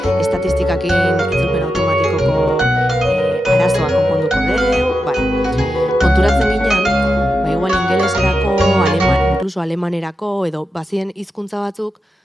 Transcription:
X:1
M:6/8
L:1/16
Q:3/8=140
K:F#m
V:1 name="Mandolin"
A8 z4 | [K:F#] f4 e2 d4 z2 | c4 G2 A4 z2 | f4 e2 d4 z2 |
B4 G2 A4 z2 | f4 e2 d4 z2 | B4 F2 G4 z2 | f4 e2 f4 d2 |
e8- e2 z2 | f4 e2 d4 z2 | c4 G2 A4 z2 |]
V:2 name="Mandolin"
z12 | [K:F#] z12 | z12 | z12 |
z12 | z12 | z12 | z12 |
z12 | c4 c2 A4 z2 | A4 E2 F4 z2 |]
V:3 name="Nylon-string guitar"
F,2 [CFA]2 [CFA]2 C,2 [CFA]2 [CFA]2 | [K:F#] F,2 [FGA]2 [FGA]2 C,2 [FGA]2 [FGA]2 | C,2 [FGA]2 [FGA]2 C,2 [FGA]2 [FGA]2 | B,2 [ABd]2 [ABd]2 F,2 [ABd]2 [ABd]2 |
F,2 [ABd]2 [ABd]2 F,2 [ABd]2 [ABd]2 | G,2 [FGB]2 [FGB]2 D,2 [FGB]2 [FGB]2 | D,2 [FGB]2 [FGB]2 D,2 [FGB]2 [FGB]2 | C,2 [CFG]2 [CFG]2 G,2 [CFG]2 [CFG]2 |
C,2 [CEG]2 [CEG]2 G,2 [CEG]2 [CEG]2 | F,2 [CFA]2 [CFA]2 C,2 [CFA]2 [CFA]2 | C,2 [CFA]2 [CFA]2 C,2 [CFA]2 [CFA]2 |]
V:4 name="Upright bass" clef=bass
F,,4 F,, z C,,6 | [K:F#] F,,6 C,,6 | F,,6 C,,6 | B,,,6 F,,6 |
B,,,6 F,,6 | G,,,6 D,,6 | G,,,6 D,,6 | C,,6 G,,,6 |
C,,6 G,,,6 | F,,6 C,,6 | F,,6 C,,6 |]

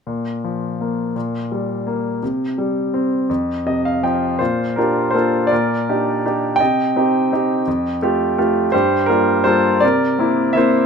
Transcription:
X:1
M:6/8
L:1/16
Q:3/8=55
K:Bb
V:1 name="Grand piano"
z12 | z8 e f g2 | [Fc]2 [GB]2 [Ac]2 [Bd]6 | [eg]8 z4 |
[Gc]2 [GB]2 [Ac]2 [Bd]4 [c=e]2 |]
V:2 name="Grand piano"
B,,2 F,2 B,2 B,,2 G,2 B,2 | C,2 G,2 C2 F,,2 C,2 F,2 | B,,2 [B,DF]2 [B,DF]2 B,,2 [DEG]2 [DEG]2 | C,2 [CEG]2 [CEG]2 F,,2 [A,FG]2 [A,FG]2 |
G,,2 [G,B,F]2 [G,B,F]2 C,2 [B,C=E]2 [B,CE]2 |]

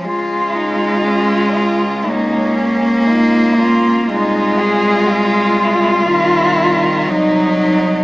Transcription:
X:1
M:4/4
L:1/8
Q:1/4=60
K:Db
V:1 name="Cello"
F E D F E D F D | E A F4 E2 |]
V:2 name="Cello"
F4 D2 E F | F6 E E |]
V:3 name="Cello" clef=bass
A,4 B,4 | A,4 E,2 G,2 |]
V:4 name="Cello" clef=bass
D,,8 | C,,8 |]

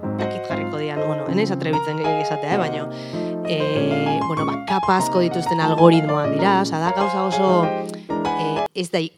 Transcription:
X:1
M:4/4
L:1/8
Q:1/4=194
K:Bbm
V:1 name="Grand piano"
z [Gceg]2 [Ff]3 [E=Ace]2 | z3 [Bb]2 [Aefa]3 | [Gceg]2 z4 e c | d f a c' d' f a c' |
b e g b =a ^g f =d | e B z2 [Bdfb] [cfac']2 [Adfa] | [FAcf] [=Gce=g] z2 [Bb] [=B^f^g=b]2 [^G=d=eg] |]
V:2 name="Grand piano" clef=bass
[A,,G,C] z2 [A,,G,C] z4 | [D,F,C]3 z4 z | [C,B,E]4 [F,=A,E]4 | [B,,A,D]3 z [B,,A,D] z3 |
[C,B,E]3 z [F,=A,E]3 z | [B,,A,D]3 z4 z | [F,A,E]3 z [=E,^G,=D]3 z |]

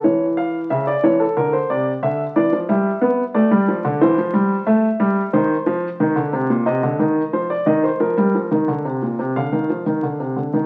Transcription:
X:1
M:4/4
L:1/16
Q:1/4=90
K:Cdor
V:1 name="Grand piano"
^c2 f2 =e d c A B =c d2 e2 d2 | =e4 d4 c4 e4 | [K:Cm] c8 e4 c d e c | B8 f6 z2 |]
V:2 name="Grand piano" clef=bass
=E,4 ^C,2 E,2 D,2 =C,2 D,2 E, F, | G,2 =B,2 A, G, F, D, =E, F, G,2 A,2 G,2 | [K:Cm] E,2 F,2 E, D, C, B,, C, D, E,2 F,2 E,2 | F, G, F, E, D, C, B,, C, D, E, F, E, D, C, D, E, |]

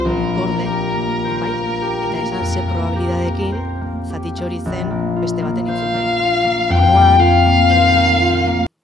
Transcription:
X:1
M:4/4
L:1/16
Q:1/4=57
K:Cdor
V:1 name="Violin"
B12 z4 | z4 f4 g2 f6 |]
V:2 name="Harp"
[B,,,B,Fc] B, G B, c B, G B, F,, B, G B, c B, G B, | B,,, B, F B, c B, F B, F,, B, F B, c B, F B, |]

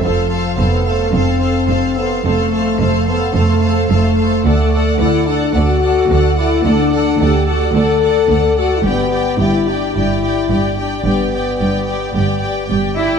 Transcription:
X:1
M:4/4
L:1/8
Q:1/4=109
K:Flyd
V:1 name="Violin section"
f f f f f f f f | f f f f f f f f | ^f f f f f f f f | ^f f f f f f f f |
g g g g g g g g | g g g g g g g g |]
V:2 name="Violin section"
c c c c c c c c | c c c c c c c c | d d d d d d d d | d d d d d d d d |
d d d d d d d d | d d d d d d d d |]
V:3 name="Viola section"
A A A A A A A A | A A A A A A A A | A A A A A A A A | A A A A A A A A |
G G G G G G G G | G G G G G G G G |]
V:4 name="French horn section"
F,2 B, A, C3 B, | A,3 B, A,2 A,2 | A,2 E D ^F3 E | D2 G ^F A3 F |
B,2 E D E3 D | B,6 z2 |]
V:5 name="Cello section" clef=bass
F,,2 F,,2 F,,2 F,,2 | F,,2 F,,2 F,,2 F,,2 | D,,2 D,,2 D,,2 D,,2 | D,,2 D,,2 D,,2 D,,2 |
G,,2 G,,2 G,,2 G,,2 | G,,2 G,,2 G,,2 G,, E |]
V:6 name="Double bass section" clef=bass
F,,,2 F,,,2 F,,,2 F,,,2 | F,,,2 F,,,2 F,,,2 F,,,2 | D,,2 D,,2 D,,2 D,,2 | D,,2 D,,2 D,,2 D,,2 |
G,,,2 G,,,2 G,,,2 G,,,2 | G,,,2 G,,,2 G,,,2 G,,,2 |]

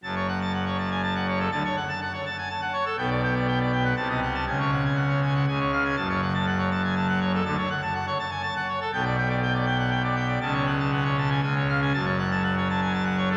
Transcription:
X:1
M:3/4
L:1/16
Q:1/4=121
K:F#m
V:1 name="Pipe organ"
a c f a f c a g a f c A | a c f a f c a g a f c A | =g d g d g d g f a _e _g a | g c f g f c g f g c ^e g |
a c f a f c a g a f c A | a c f a f c a g a f c A | =g d g d g d g f g d g d | a c f a f c a g g c ^e g |
a c f a f c a g a f c A |]
V:2 name="Pipe organ" clef=bass
[F,,,F,,]12 | [D,,D,] z8 z3 | [B,,,B,,]8 =C,4 | [C,,C,]8 [C,,C,]4 |
[F,,,F,,]12 | [D,,D,] z8 z3 | [B,,,B,,]12 | [C,,C,]8 [C,,C,]4 |
[F,,,F,,]12 |]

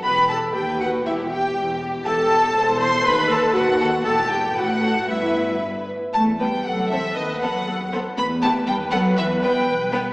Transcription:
X:1
M:2/4
L:1/16
Q:1/4=119
K:Em
V:1 name="Violin section"
G4 B4 | G8- | G4 c4 | B4 B2 A2 |
G4 B2 A2 | B6 z2 | a2 g2 f2 e2 | ^d2 f4 z2 |
b2 a2 g2 f2 | e2 g4 z2 |]
V:2 name="Violin section"
b2 a2 g2 f2 | e2 g4 z2 | a6 c'2 | b2 a2 f4 |
a2 g2 f4 | e4 z4 | z2 [B,B] z3 [CA] z | z2 [B,A] z3 [B,A] z |
z2 [B,G] z3 [B,A] z | z2 [B,B] z3 [B,B] z |]
V:3 name="Viola section"
B2 A2 G2 F2 | E2 G4 z2 | A6 c2 | B2 A2 F4 |
A2 G2 F4 | E4 z4 | z4 A4 | B4 A2 c2 |
B8- | B8 |]
V:4 name="Cello section" clef=bass
E,,4 ^D,,4 | E,,4 E,,4 | E,,4 E,,4 | ^D,,4 D,,4 |
E,,4 A,,4 | G,,6 z2 | A,2 G,2 F,2 E,2 | ^D,2 F,4 z2 |
B,2 A,2 G,2 F,2 | E,2 G,4 z2 |]
V:5 name="Double bass section" clef=bass
E,,,4 ^D,,4 | E,,,4 E,,,4 | E,,,4 E,,,4 | ^D,,4 D,,4 |
E,,,4 A,,,4 | G,,,6 z2 | E,,4 C,,4 | ^D,,4 D,,4 |
E,,4 ^D,,4 | E,,4 B,,,4 |]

